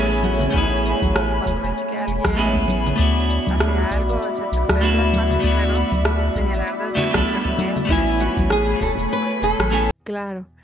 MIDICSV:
0, 0, Header, 1, 6, 480
1, 0, Start_track
1, 0, Key_signature, 3, "major"
1, 0, Tempo, 612245
1, 428, Time_signature, 4, 2, 24, 8
1, 7769, End_track
2, 0, Start_track
2, 0, Title_t, "Analog synth pad"
2, 0, Program_c, 0, 89
2, 0, Note_on_c, 0, 57, 76
2, 0, Note_on_c, 0, 73, 77
2, 0, Note_on_c, 0, 80, 77
2, 0, Note_on_c, 0, 83, 89
2, 2312, Note_off_c, 0, 83, 0
2, 2313, Note_off_c, 0, 57, 0
2, 2313, Note_off_c, 0, 73, 0
2, 2314, Note_off_c, 0, 80, 0
2, 2346, Note_on_c, 0, 66, 79
2, 2346, Note_on_c, 0, 83, 88
2, 2347, Note_on_c, 0, 74, 74
2, 2347, Note_on_c, 0, 76, 73
2, 6155, Note_off_c, 0, 66, 0
2, 6156, Note_off_c, 0, 74, 0
2, 6156, Note_off_c, 0, 76, 0
2, 6156, Note_off_c, 0, 83, 0
2, 6183, Note_on_c, 0, 83, 96
2, 6184, Note_on_c, 0, 73, 78
2, 6184, Note_on_c, 0, 80, 78
2, 6185, Note_on_c, 0, 57, 83
2, 7769, Note_off_c, 0, 57, 0
2, 7769, Note_off_c, 0, 73, 0
2, 7769, Note_off_c, 0, 80, 0
2, 7769, Note_off_c, 0, 83, 0
2, 7769, End_track
3, 0, Start_track
3, 0, Title_t, "Nylon-string guitar"
3, 0, Program_c, 1, 24
3, 0, Note_on_c, 1, 68, 86
3, 193, Note_on_c, 1, 66, 77
3, 205, Note_off_c, 1, 68, 0
3, 427, Note_off_c, 1, 66, 0
3, 430, Note_on_c, 1, 64, 76
3, 878, Note_off_c, 1, 64, 0
3, 6195, Note_on_c, 1, 64, 90
3, 6432, Note_on_c, 1, 66, 85
3, 6438, Note_off_c, 1, 64, 0
3, 6677, Note_off_c, 1, 66, 0
3, 6680, Note_on_c, 1, 68, 96
3, 6898, Note_off_c, 1, 68, 0
3, 6918, Note_on_c, 1, 69, 87
3, 6982, Note_off_c, 1, 69, 0
3, 7155, Note_on_c, 1, 71, 115
3, 7375, Note_off_c, 1, 71, 0
3, 7398, Note_on_c, 1, 69, 97
3, 7769, Note_off_c, 1, 69, 0
3, 7769, End_track
4, 0, Start_track
4, 0, Title_t, "Clean electric guitar"
4, 0, Program_c, 2, 27
4, 0, Note_on_c, 2, 57, 75
4, 0, Note_on_c, 2, 59, 67
4, 0, Note_on_c, 2, 61, 67
4, 0, Note_on_c, 2, 64, 67
4, 0, Note_on_c, 2, 68, 79
4, 387, Note_off_c, 2, 57, 0
4, 397, Note_on_c, 2, 57, 70
4, 398, Note_off_c, 2, 59, 0
4, 401, Note_off_c, 2, 61, 0
4, 404, Note_off_c, 2, 64, 0
4, 409, Note_off_c, 2, 68, 0
4, 411, Note_on_c, 2, 59, 60
4, 424, Note_on_c, 2, 61, 64
4, 438, Note_on_c, 2, 64, 65
4, 451, Note_on_c, 2, 68, 81
4, 1827, Note_off_c, 2, 57, 0
4, 1834, Note_off_c, 2, 59, 0
4, 1841, Note_off_c, 2, 61, 0
4, 1848, Note_off_c, 2, 64, 0
4, 1851, Note_on_c, 2, 57, 77
4, 1855, Note_off_c, 2, 68, 0
4, 1858, Note_on_c, 2, 59, 66
4, 1866, Note_on_c, 2, 61, 68
4, 1870, Note_on_c, 2, 64, 66
4, 1879, Note_on_c, 2, 68, 75
4, 2308, Note_off_c, 2, 57, 0
4, 2318, Note_off_c, 2, 59, 0
4, 2318, Note_on_c, 2, 57, 68
4, 2322, Note_off_c, 2, 61, 0
4, 2324, Note_off_c, 2, 64, 0
4, 2328, Note_off_c, 2, 68, 0
4, 2333, Note_on_c, 2, 59, 65
4, 2344, Note_on_c, 2, 62, 66
4, 2360, Note_on_c, 2, 64, 62
4, 2373, Note_on_c, 2, 66, 78
4, 3748, Note_off_c, 2, 57, 0
4, 3755, Note_off_c, 2, 59, 0
4, 3761, Note_off_c, 2, 62, 0
4, 3769, Note_off_c, 2, 64, 0
4, 3772, Note_on_c, 2, 57, 78
4, 3774, Note_off_c, 2, 66, 0
4, 3777, Note_on_c, 2, 59, 64
4, 3784, Note_on_c, 2, 62, 65
4, 3792, Note_on_c, 2, 64, 66
4, 3798, Note_on_c, 2, 66, 83
4, 4224, Note_off_c, 2, 57, 0
4, 4234, Note_on_c, 2, 57, 73
4, 4237, Note_off_c, 2, 59, 0
4, 4241, Note_off_c, 2, 62, 0
4, 4245, Note_off_c, 2, 64, 0
4, 4248, Note_off_c, 2, 66, 0
4, 4249, Note_on_c, 2, 59, 64
4, 4264, Note_on_c, 2, 62, 61
4, 4276, Note_on_c, 2, 64, 65
4, 4290, Note_on_c, 2, 66, 76
4, 5430, Note_off_c, 2, 57, 0
4, 5437, Note_off_c, 2, 59, 0
4, 5445, Note_off_c, 2, 62, 0
4, 5448, Note_on_c, 2, 57, 83
4, 5451, Note_off_c, 2, 64, 0
4, 5452, Note_off_c, 2, 66, 0
4, 5455, Note_on_c, 2, 59, 74
4, 5462, Note_on_c, 2, 62, 76
4, 5468, Note_on_c, 2, 64, 73
4, 5476, Note_on_c, 2, 66, 84
4, 5561, Note_off_c, 2, 57, 0
4, 5565, Note_off_c, 2, 59, 0
4, 5568, Note_off_c, 2, 62, 0
4, 5571, Note_off_c, 2, 64, 0
4, 5575, Note_off_c, 2, 66, 0
4, 5575, Note_on_c, 2, 57, 68
4, 5589, Note_on_c, 2, 59, 62
4, 5602, Note_on_c, 2, 62, 64
4, 5614, Note_on_c, 2, 64, 62
4, 5626, Note_on_c, 2, 69, 71
4, 6145, Note_off_c, 2, 57, 0
4, 6155, Note_off_c, 2, 59, 0
4, 6155, Note_on_c, 2, 57, 67
4, 6162, Note_off_c, 2, 62, 0
4, 6167, Note_off_c, 2, 69, 0
4, 6168, Note_off_c, 2, 64, 0
4, 6170, Note_on_c, 2, 59, 62
4, 6185, Note_on_c, 2, 61, 63
4, 6197, Note_on_c, 2, 64, 60
4, 6211, Note_on_c, 2, 80, 78
4, 7586, Note_off_c, 2, 57, 0
4, 7594, Note_off_c, 2, 59, 0
4, 7602, Note_off_c, 2, 61, 0
4, 7607, Note_off_c, 2, 64, 0
4, 7612, Note_on_c, 2, 57, 73
4, 7614, Note_off_c, 2, 80, 0
4, 7619, Note_on_c, 2, 59, 65
4, 7624, Note_on_c, 2, 61, 71
4, 7631, Note_on_c, 2, 64, 65
4, 7638, Note_on_c, 2, 80, 80
4, 7769, Note_off_c, 2, 57, 0
4, 7769, Note_off_c, 2, 59, 0
4, 7769, Note_off_c, 2, 61, 0
4, 7769, Note_off_c, 2, 64, 0
4, 7769, Note_off_c, 2, 80, 0
4, 7769, End_track
5, 0, Start_track
5, 0, Title_t, "Analog synth bass"
5, 0, Program_c, 3, 38
5, 0, Note_on_c, 3, 33, 80
5, 375, Note_off_c, 3, 33, 0
5, 425, Note_on_c, 3, 33, 96
5, 738, Note_off_c, 3, 33, 0
5, 802, Note_on_c, 3, 33, 90
5, 1097, Note_off_c, 3, 33, 0
5, 1145, Note_on_c, 3, 28, 97
5, 1242, Note_off_c, 3, 28, 0
5, 1282, Note_on_c, 3, 28, 90
5, 1356, Note_off_c, 3, 28, 0
5, 1628, Note_on_c, 3, 28, 81
5, 1724, Note_off_c, 3, 28, 0
5, 1762, Note_on_c, 3, 33, 79
5, 2298, Note_off_c, 3, 33, 0
5, 2345, Note_on_c, 3, 38, 91
5, 2658, Note_off_c, 3, 38, 0
5, 2724, Note_on_c, 3, 38, 97
5, 3018, Note_off_c, 3, 38, 0
5, 3066, Note_on_c, 3, 35, 88
5, 3201, Note_on_c, 3, 33, 92
5, 3213, Note_off_c, 3, 35, 0
5, 3275, Note_off_c, 3, 33, 0
5, 3545, Note_on_c, 3, 35, 79
5, 3642, Note_off_c, 3, 35, 0
5, 3681, Note_on_c, 3, 38, 82
5, 4217, Note_off_c, 3, 38, 0
5, 4265, Note_on_c, 3, 38, 89
5, 4578, Note_off_c, 3, 38, 0
5, 4641, Note_on_c, 3, 38, 95
5, 4937, Note_off_c, 3, 38, 0
5, 4984, Note_on_c, 3, 35, 89
5, 5120, Note_on_c, 3, 33, 88
5, 5132, Note_off_c, 3, 35, 0
5, 5195, Note_off_c, 3, 33, 0
5, 5601, Note_on_c, 3, 35, 97
5, 5676, Note_off_c, 3, 35, 0
5, 6186, Note_on_c, 3, 33, 92
5, 6498, Note_off_c, 3, 33, 0
5, 6563, Note_on_c, 3, 33, 100
5, 6858, Note_off_c, 3, 33, 0
5, 6906, Note_on_c, 3, 28, 86
5, 7002, Note_off_c, 3, 28, 0
5, 7040, Note_on_c, 3, 28, 87
5, 7115, Note_off_c, 3, 28, 0
5, 7386, Note_on_c, 3, 28, 77
5, 7483, Note_off_c, 3, 28, 0
5, 7520, Note_on_c, 3, 33, 81
5, 7769, Note_off_c, 3, 33, 0
5, 7769, End_track
6, 0, Start_track
6, 0, Title_t, "Drums"
6, 182, Note_on_c, 9, 63, 78
6, 189, Note_on_c, 9, 69, 68
6, 261, Note_off_c, 9, 63, 0
6, 267, Note_off_c, 9, 69, 0
6, 315, Note_on_c, 9, 64, 70
6, 325, Note_on_c, 9, 69, 43
6, 394, Note_off_c, 9, 64, 0
6, 403, Note_off_c, 9, 69, 0
6, 426, Note_on_c, 9, 36, 106
6, 430, Note_on_c, 9, 69, 31
6, 504, Note_off_c, 9, 36, 0
6, 509, Note_off_c, 9, 69, 0
6, 671, Note_on_c, 9, 69, 75
6, 749, Note_off_c, 9, 69, 0
6, 801, Note_on_c, 9, 63, 61
6, 802, Note_on_c, 9, 36, 96
6, 806, Note_on_c, 9, 69, 43
6, 880, Note_off_c, 9, 36, 0
6, 880, Note_off_c, 9, 63, 0
6, 885, Note_off_c, 9, 69, 0
6, 907, Note_on_c, 9, 37, 72
6, 913, Note_on_c, 9, 69, 30
6, 985, Note_off_c, 9, 37, 0
6, 992, Note_off_c, 9, 69, 0
6, 1146, Note_on_c, 9, 36, 59
6, 1153, Note_on_c, 9, 69, 69
6, 1224, Note_off_c, 9, 36, 0
6, 1231, Note_off_c, 9, 69, 0
6, 1290, Note_on_c, 9, 69, 43
6, 1368, Note_off_c, 9, 69, 0
6, 1393, Note_on_c, 9, 69, 31
6, 1472, Note_off_c, 9, 69, 0
6, 1631, Note_on_c, 9, 69, 80
6, 1709, Note_off_c, 9, 69, 0
6, 1761, Note_on_c, 9, 37, 69
6, 1763, Note_on_c, 9, 36, 101
6, 1763, Note_on_c, 9, 63, 60
6, 1767, Note_on_c, 9, 69, 42
6, 1839, Note_off_c, 9, 37, 0
6, 1841, Note_off_c, 9, 36, 0
6, 1841, Note_off_c, 9, 63, 0
6, 1845, Note_off_c, 9, 69, 0
6, 1871, Note_on_c, 9, 69, 32
6, 1950, Note_off_c, 9, 69, 0
6, 2003, Note_on_c, 9, 36, 60
6, 2081, Note_off_c, 9, 36, 0
6, 2101, Note_on_c, 9, 63, 92
6, 2112, Note_on_c, 9, 69, 71
6, 2179, Note_off_c, 9, 63, 0
6, 2190, Note_off_c, 9, 69, 0
6, 2246, Note_on_c, 9, 64, 73
6, 2247, Note_on_c, 9, 69, 47
6, 2325, Note_off_c, 9, 64, 0
6, 2325, Note_off_c, 9, 69, 0
6, 2348, Note_on_c, 9, 36, 113
6, 2353, Note_on_c, 9, 69, 34
6, 2426, Note_off_c, 9, 36, 0
6, 2431, Note_off_c, 9, 69, 0
6, 2590, Note_on_c, 9, 69, 75
6, 2668, Note_off_c, 9, 69, 0
6, 2719, Note_on_c, 9, 63, 69
6, 2723, Note_on_c, 9, 36, 93
6, 2727, Note_on_c, 9, 69, 39
6, 2797, Note_off_c, 9, 63, 0
6, 2802, Note_off_c, 9, 36, 0
6, 2806, Note_off_c, 9, 69, 0
6, 2826, Note_on_c, 9, 37, 73
6, 2832, Note_on_c, 9, 69, 31
6, 2904, Note_off_c, 9, 37, 0
6, 2911, Note_off_c, 9, 69, 0
6, 3067, Note_on_c, 9, 36, 58
6, 3072, Note_on_c, 9, 69, 78
6, 3145, Note_off_c, 9, 36, 0
6, 3150, Note_off_c, 9, 69, 0
6, 3208, Note_on_c, 9, 69, 44
6, 3287, Note_off_c, 9, 69, 0
6, 3311, Note_on_c, 9, 69, 32
6, 3390, Note_off_c, 9, 69, 0
6, 3552, Note_on_c, 9, 69, 75
6, 3631, Note_off_c, 9, 69, 0
6, 3678, Note_on_c, 9, 63, 58
6, 3681, Note_on_c, 9, 37, 73
6, 3687, Note_on_c, 9, 69, 43
6, 3756, Note_off_c, 9, 63, 0
6, 3759, Note_off_c, 9, 37, 0
6, 3765, Note_off_c, 9, 69, 0
6, 3789, Note_on_c, 9, 69, 31
6, 3867, Note_off_c, 9, 69, 0
6, 4022, Note_on_c, 9, 63, 88
6, 4029, Note_on_c, 9, 69, 72
6, 4101, Note_off_c, 9, 63, 0
6, 4107, Note_off_c, 9, 69, 0
6, 4160, Note_on_c, 9, 64, 65
6, 4167, Note_on_c, 9, 69, 45
6, 4238, Note_off_c, 9, 64, 0
6, 4245, Note_off_c, 9, 69, 0
6, 4266, Note_on_c, 9, 36, 109
6, 4270, Note_on_c, 9, 69, 32
6, 4345, Note_off_c, 9, 36, 0
6, 4349, Note_off_c, 9, 69, 0
6, 4511, Note_on_c, 9, 69, 77
6, 4590, Note_off_c, 9, 69, 0
6, 4639, Note_on_c, 9, 63, 63
6, 4642, Note_on_c, 9, 36, 96
6, 4646, Note_on_c, 9, 69, 40
6, 4717, Note_off_c, 9, 63, 0
6, 4720, Note_off_c, 9, 36, 0
6, 4725, Note_off_c, 9, 69, 0
6, 4745, Note_on_c, 9, 37, 72
6, 4751, Note_on_c, 9, 69, 31
6, 4823, Note_off_c, 9, 37, 0
6, 4829, Note_off_c, 9, 69, 0
6, 4985, Note_on_c, 9, 36, 60
6, 4990, Note_on_c, 9, 69, 77
6, 5064, Note_off_c, 9, 36, 0
6, 5068, Note_off_c, 9, 69, 0
6, 5129, Note_on_c, 9, 69, 45
6, 5207, Note_off_c, 9, 69, 0
6, 5230, Note_on_c, 9, 69, 31
6, 5309, Note_off_c, 9, 69, 0
6, 5465, Note_on_c, 9, 64, 78
6, 5470, Note_on_c, 9, 69, 77
6, 5543, Note_off_c, 9, 64, 0
6, 5549, Note_off_c, 9, 69, 0
6, 5599, Note_on_c, 9, 63, 65
6, 5600, Note_on_c, 9, 37, 70
6, 5602, Note_on_c, 9, 36, 97
6, 5606, Note_on_c, 9, 69, 41
6, 5678, Note_off_c, 9, 37, 0
6, 5678, Note_off_c, 9, 63, 0
6, 5681, Note_off_c, 9, 36, 0
6, 5684, Note_off_c, 9, 69, 0
6, 5710, Note_on_c, 9, 69, 30
6, 5788, Note_off_c, 9, 69, 0
6, 5842, Note_on_c, 9, 36, 61
6, 5921, Note_off_c, 9, 36, 0
6, 5947, Note_on_c, 9, 63, 98
6, 5951, Note_on_c, 9, 69, 77
6, 6025, Note_off_c, 9, 63, 0
6, 6030, Note_off_c, 9, 69, 0
6, 6087, Note_on_c, 9, 64, 65
6, 6089, Note_on_c, 9, 69, 44
6, 6165, Note_off_c, 9, 64, 0
6, 6167, Note_off_c, 9, 69, 0
6, 6187, Note_on_c, 9, 36, 110
6, 6192, Note_on_c, 9, 69, 32
6, 6265, Note_off_c, 9, 36, 0
6, 6270, Note_off_c, 9, 69, 0
6, 6431, Note_on_c, 9, 69, 75
6, 6509, Note_off_c, 9, 69, 0
6, 6563, Note_on_c, 9, 36, 95
6, 6566, Note_on_c, 9, 63, 64
6, 6570, Note_on_c, 9, 69, 37
6, 6642, Note_off_c, 9, 36, 0
6, 6644, Note_off_c, 9, 63, 0
6, 6648, Note_off_c, 9, 69, 0
6, 6667, Note_on_c, 9, 37, 63
6, 6673, Note_on_c, 9, 69, 28
6, 6745, Note_off_c, 9, 37, 0
6, 6752, Note_off_c, 9, 69, 0
6, 6907, Note_on_c, 9, 36, 59
6, 6912, Note_on_c, 9, 69, 72
6, 6986, Note_off_c, 9, 36, 0
6, 6991, Note_off_c, 9, 69, 0
6, 7048, Note_on_c, 9, 69, 42
6, 7127, Note_off_c, 9, 69, 0
6, 7153, Note_on_c, 9, 69, 31
6, 7231, Note_off_c, 9, 69, 0
6, 7394, Note_on_c, 9, 69, 72
6, 7472, Note_off_c, 9, 69, 0
6, 7521, Note_on_c, 9, 63, 50
6, 7525, Note_on_c, 9, 37, 67
6, 7532, Note_on_c, 9, 69, 39
6, 7599, Note_off_c, 9, 63, 0
6, 7604, Note_off_c, 9, 37, 0
6, 7610, Note_off_c, 9, 69, 0
6, 7635, Note_on_c, 9, 69, 32
6, 7713, Note_off_c, 9, 69, 0
6, 7769, End_track
0, 0, End_of_file